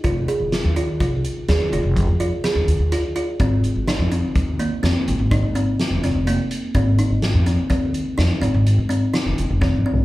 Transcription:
<<
  \new Staff \with { instrumentName = "Kalimba" } { \time 7/4 \key aes \major \tempo 4 = 125 f'8 aes'4 f'8 f'4 aes'8 f'4 f'8 aes'4 f'8 f'8 | c'4 ees'8 c'4 bes8 c'4 ees'8 c'4 c'8 bes4 | c'8 ees'4 c'8 c'4 ees'8 c'4 c'8 ees'4 c'8 c'8 | }
  \new Staff \with { instrumentName = "Upright bass" } { \clef bass \time 7/4 \key aes \major f,,8 r16 f,,8 ees,8 r16 c,8 r8 ees,16 r16 f,,16 f,,8 f,8 r8 ees,16 ees,16 ees,8 r8. | aes,,8 r16 aes,,8 f,8 r16 ees,8 r8 f,16 r16 aes,,16 aes,,8 aes,8 r8 f,,16 f,,16 f,,8 r8. | aes,,8 r16 aes,,8 f,8 r16 ees,8 r8 f,16 r16 aes,,16 aes,,8 aes,8 r8 f,,16 f,,16 f,,8 r8. | }
  \new DrumStaff \with { instrumentName = "Drums" } \drummode { \time 7/4 <hh bd>8 hh8 <hh sn>8 hh8 <hh bd>8 hh8 <hh sn>8 hh8 <hh bd>8 hh8 <hh sn>8 hh8 <hh sn>8 hh8 | <hh bd>8 hh8 <hh sn>8 hh8 <hh bd>8 hh8 <hh sn>8 hh8 <hh bd>8 hh8 <hh sn>8 <hh sn>8 hh8 hh8 | <hh bd>8 hh8 <hh sn>8 <hh sn>8 <hh bd>8 hh8 <hh sn>8 hh8 hh8 hh8 <hh sn>8 hh8 \tuplet 3/2 { <bd sn>8 toml8 tomfh8 } | }
>>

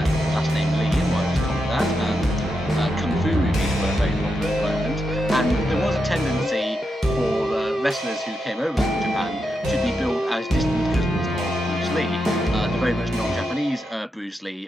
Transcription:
<<
  \new Staff \with { instrumentName = "Lead electric guitar" } { \time 4/4 \key c \minor \tempo 4 = 69 r1 | r4 c''16 ees''16 bes'16 c''16 ees''16 bes'16 c''16 ees''16 bes'16 c''16 ees''16 bes'16 | g'4 r4 g''8 f''16 ees''16 c''16 bes'16 g'16 f'16 | ees'8 f'2. r8 | }
  \new Staff \with { instrumentName = "Distorted electric guitar" } { \clef bass \time 4/4 \key c \minor ees,4 f,8 c8 f,8 aes,16 f,16 ees,16 f,8. | c,8 aes,4.~ aes,16 c,4 r8. | r2. c,8 r8 | bes,8 f4.~ f16 bes,4 r8. | }
  \new Staff \with { instrumentName = "Fingered electric bass" } { \clef bass \time 4/4 \key c \minor ees,,4 f,,8 c,8 f,,8 aes,,16 f,,16 ees,,16 f,,8. | c,,8 aes,,4.~ aes,,16 c,,4 r8. | r2. c,,8 r8 | bes,,8 f,4.~ f,16 bes,,4 r8. | }
  \new DrumStaff \with { instrumentName = "Drums" } \drummode { \time 4/4 <cymc bd>8 cymc8 <cymc bd>8 <cymc bd>8 <cymc sn>8 <cymc bd>8 sn8 toml16 tomfh16 | <cymc bd>8 bd8 cymc4 <cymc sn>16 bd8. cymc4 | <cymc bd>4 cymc4 <cymc bd sn>4 cymc4 | <cymc bd>8 bd8 cymc8 sn8 <cymc sn>16 bd8. cymc4 | }
>>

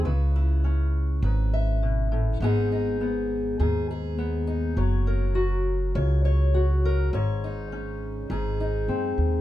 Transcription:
<<
  \new Staff \with { instrumentName = "Steel-string acoustic guitar" } { \time 4/4 \key cis \minor \tempo 4 = 102 << { b'8 e'4. b'8 e''4. | <b dis' gis'>8 dis'4. gis'8 gis'4 dis'8 | cis''8 ais'4. cis''8 cis''4 ais'8 | cis''8 dis'4. gis'8 dis'4. | } \\ { cis4 cis'4 gis,4 b,8 a,8 | gis,4 b4 gis,4 b4 | fis4 fis'4 cis4 fis'4 | gis,4 cis'4 gis,4 bis4 | } >> }
  \new Staff \with { instrumentName = "Upright bass" } { \clef bass \time 4/4 \key cis \minor cis,2 gis,,2 | gis,,2 dis,2 | fis,,2 cis,2 | gis,,2 gis,,4 fis,8 dis,8 | }
>>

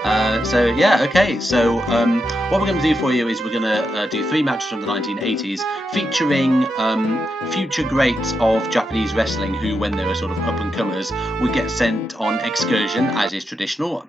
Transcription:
<<
  \new Staff \with { instrumentName = "Accordion" } { \time 3/4 \key c \major \tempo 4 = 163 \tuplet 3/2 { <g' c''>4 <c'' e''>8 <g' d''>4 <a' c''>8 } <g' c''>4 | r4 \tuplet 3/2 { <d' g'>4 <g' b'>8 <g' c''>4 <b' d''>8 } | <g' b'>4 <g' c''>4~ \tuplet 3/2 { <g' c''>8. r16 b'8 } | \key a \minor \tuplet 3/2 { c''4 b'8 a'4 c''8 a'4 f'8 } |
\tuplet 3/2 { g'4 a'8 } b'4 r4 | gis'8 fis'8 cis''8 b'8 dis''8 cis''8 | b'8. a'16 gis'4~ \tuplet 3/2 { gis'8. r16 b'8 } | \tuplet 3/2 { c''16 d''16 c''8 b'8 a'4 c''8 a'4 f'8 } |
\tuplet 3/2 { g'4 a'8 } b'4 \tuplet 3/2 { r4 a'8 } | \tuplet 3/2 { b'4 a'8 } gis'4 a'8 b'8 | a'2 r4 | \key d \minor <d'' f''>8 <bes' d''>8 <a' c''>8 <f' a'>8 \tuplet 3/2 { <d' g'>4 <f' a'>8 } | }
  \new Staff \with { instrumentName = "Steel-string acoustic guitar" } { \time 3/4 \key c \major r4 <g c' d' g'>8 r8 <g c' d' g'>8 r8 | <g c' e' g'>4 <g b d' g'>8 r8 <g b d' g'>8 r8 | r4 <g c' e' g'>8 r8 <g c' e' g'>8 r8 | \key a \minor r4 <a c' e' g'>8 r8 <a c' e' g'>8 r8 |
r4 <b c' e' g'>8 r8 <b c' e' g'>8 r8 | r4 <fis b dis' fis'>8 r8 <fis b dis' fis'>8 r8 | r4 <e gis b e'>8 r8 <e gis b e'>8 r8 | r4 <e a c' e'>8 r8 <e a c' e'>8 r8 |
r4 <f a d' e'>8 r8 <f a d' e'>8 r8 | r4 <e gis b e'>8 r8 <e gis b e'>8 r8 | r4 <e a c' e'>8 r8 <e a c' e'>8 r8 | \key d \minor r4 <f a c' d'>8 r8 <f a c' d'>8 r8 | }
  \new Staff \with { instrumentName = "Analog synth bass" } { \clef bass \time 3/4 \key c \major c,2. | g,,8 r8 g,,2 | c,2. | \key a \minor r2. |
r2. | r2. | r2. | a,,2. |
d,2. | e,2. | a,,2. | \key d \minor r2. | }
>>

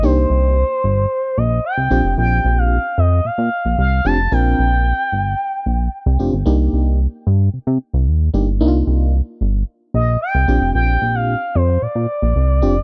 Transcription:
<<
  \new Staff \with { instrumentName = "Analog synth lead" } { \time 4/4 \key c \minor \tempo 4 = 112 c''2~ c''8 ees''8 g''4 | g''8. f''8. ees''8 f''4 f''8 a''8 | g''2.~ g''8 r8 | r1 |
r2 r8 ees''8 g''4 | g''8. f''8. c''8 d''2 | }
  \new Staff \with { instrumentName = "FM electric piano" } { \time 4/4 \key c \minor <bes d' ees' g'>4 r2 r8 <c' d' f' g'>8~ | <c' d' f' g'>4 r2 r8 <c' d' f' g'>16 r16 | <c' d' f' bes'>4 r2 r8 <c' d' f' g'>16 r16 | <bes d' ees' g'>4 r2 r8 <bes d' ees' g'>16 r16 |
<bes d' ees' e' f'>4 r2 r8 <c' d' f' g'>8~ | <c' d' f' g'>4 r2 r8 <c' d' f' g'>16 r16 | }
  \new Staff \with { instrumentName = "Analog synth bass" } { \clef bass \time 4/4 \key c \minor c,8 c,8. r16 g,,8 r8 bes,,8 r16 c,16 bes,,16 f,,16 | bes,,8 bes,,8. r16 f,8 bes,16 bes,16 r16 bes,,16 c,8 f,,8 | bes,,8 bes,,8. r16 g,,8 r8 bes,,8 r16 c,16 f,,16 g,,16 | c,8 c,8. r16 g,8 c16 c16 r16 c,16 ees,8 g,,8 |
c,8 c,8. r16 g,,8 r8 bes,,8 r16 c,16 bes,,16 f,,16 | bes,,8 bes,,8. r16 f,8 bes,16 bes,16 r16 bes,,16 c,8 f,,8 | }
>>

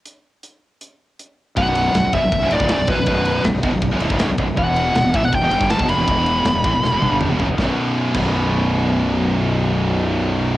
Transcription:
<<
  \new Staff \with { instrumentName = "Lead electric guitar" } { \time 4/4 \key b \minor \tempo 4 = 159 r1 | fis''4. e''4 d''4 b'8~ | b'4 r2. | fis''4. e''16 fis''16 g''4 a''8 b''8~ |
b''2. r4 | r1 | r1 | }
  \new Staff \with { instrumentName = "Distorted electric guitar" } { \clef bass \time 4/4 \key b \minor r1 | <b,, fis, b,>4 <b,, fis,>16 <b,, fis,>16 <e, b,>16 <b,, fis,>16 <b,, fis,>16 <b,, fis,>16 <d, a,>16 <cis, gis, cis>8 <b,, fis,>16 <b,, fis,>16 <b,, fis,>16 | <b,, fis, b,>4 <b,, fis,>16 <b,, fis,>16 <e, b,>16 <b,, fis,>16 <b,, fis,>16 <b,, fis,>16 <d, a,>16 <cis, gis, cis>8 <b,, fis,>16 <b,, fis,>16 <b,, fis,>16 | <e, b, e>4 <e, b,>16 <e, b,>16 <a, e>16 <e, b,>16 <e, b,>16 <e, b,>16 <g, d>16 <g, d g>8 <e, b,>16 <fis, cis>16 <e, b,>16 |
<e, b, e>4 <e, b,>16 <e, b,>16 <a, e>16 <e, b,>16 <e, b,>16 <e, b,>16 <g, d>16 <g, d g>8 <e, b,>16 <fis, cis>16 <e, b,>16 | <b,, fis, b,>16 r4 r16 <b,, fis, b,>2~ <b,, fis, b,>8~ | <b,, fis, b,>1 | }
  \new Staff \with { instrumentName = "Distorted electric guitar" } { \clef bass \time 4/4 \key b \minor r1 | <b,, fis, b,>4 <b,, fis,>16 <b,, fis,>16 <e, b,>16 <b,, fis,>16 <b,, fis,>16 <b,, fis,>16 <d, a,>16 <cis, gis, cis>8 <b,, fis,>16 <b,, fis,>16 <b,, fis,>16 | <b,, fis, b,>4 <b,, fis,>16 <b,, fis,>16 <e, b,>16 <b,, fis,>16 <b,, fis,>16 <b,, fis,>16 <d, a,>16 <cis, gis, cis>8 <b,, fis,>16 <b,, fis,>16 <b,, fis,>16 | <e, b, e>4 <e, b,>16 <e, b,>16 <a, e>16 <e, b,>16 <e, b,>16 <e, b,>16 <g, d>16 <g, d g>8 <e, b,>16 <fis, cis>16 <e, b,>16 |
<e, b, e>4 <e, b,>16 <e, b,>16 <a, e>16 <e, b,>16 <e, b,>16 <e, b,>16 <g, d>16 <g, d g>8 <e, b,>16 <fis, cis>16 <e, b,>16 | <b,, fis, b,>16 r4 r16 <b,, fis, b,>2~ <b,, fis, b,>8~ | <b,, fis, b,>1 | }
  \new Staff \with { instrumentName = "Distorted electric guitar" } { \clef bass \time 4/4 \key b \minor r1 | <b,, fis, b,>4 <b,, fis,>16 <b,, fis,>16 <e, b,>16 <b,, fis,>16 <b,, fis,>16 <b,, fis,>16 <d, a,>16 <cis, gis, cis>8 <b,, fis,>16 <b,, fis,>16 <b,, fis,>16 | <b,, fis, b,>4 <b,, fis,>16 <b,, fis,>16 <e, b,>16 <b,, fis,>16 <b,, fis,>16 <b,, fis,>16 <d, a,>16 <cis, gis, cis>8 <b,, fis,>16 <b,, fis,>16 <b,, fis,>16 | <e, b, e>4 <e, b,>16 <e, b,>16 <a, e>16 <e, b,>16 <e, b,>16 <e, b,>16 <g, d>16 <g, d g>8 <e, b,>16 <fis, cis>16 <e, b,>16 |
<e, b, e>4 <e, b,>16 <e, b,>16 <a, e>16 <e, b,>16 <e, b,>16 <e, b,>16 <g, d>16 <g, d g>8 <e, b,>16 <fis, cis>16 <e, b,>16 | <b,, fis, b,>16 r4 r16 <b,, fis, b,>2~ <b,, fis, b,>8~ | <b,, fis, b,>1 | }
  \new Staff \with { instrumentName = "Fingered electric bass" } { \clef bass \time 4/4 \key b \minor r1 | b,,,4 b,,,16 b,,,16 e,,16 b,,,16 b,,,16 b,,,16 d,,16 cis,,8 b,,,16 b,,,16 b,,,16 | b,,,4 b,,,16 b,,,16 e,,16 b,,,16 b,,,16 b,,,16 d,,16 cis,,8 b,,,16 b,,,16 b,,,16 | e,,4 e,,16 e,,16 a,,16 e,,16 e,,16 e,,16 g,,16 g,,8 e,,16 fis,,16 e,,16 |
e,,4 e,,16 e,,16 a,,16 e,,16 e,,16 e,,16 g,,16 g,,8 e,,16 fis,,16 e,,16 | b,,,16 r4 r16 b,,,2~ b,,,8~ | b,,,1 | }
  \new DrumStaff \with { instrumentName = "Drums" } \drummode { \time 4/4 hh4 hh4 hh4 hh4 | <bd cymr>8 cymr8 <cymr sn>8 <bd cymr>8 <bd cymr>8 cymr16 bd16 <cymr sn>8 <bd cymr>8 | <bd cymr>8 cymr8 <cymr sn>8 <bd cymr>8 <bd cymr>8 cymr16 bd16 <cymr sn>8 <bd cymr>8 | <bd cymr>8 cymr8 <cymr sn>8 <bd cymr>8 <bd cymr>8 cymr16 <bd sn>16 <cymr sn>16 bd16 cymr8 |
<bd cymr>8 cymr8 <cymr sn>8 <bd cymr>8 sn8 tommh8 toml8 tomfh8 | <bd sn>4 r8 <cymc bd>8 r4 r4 | r4 r4 r4 r4 | }
>>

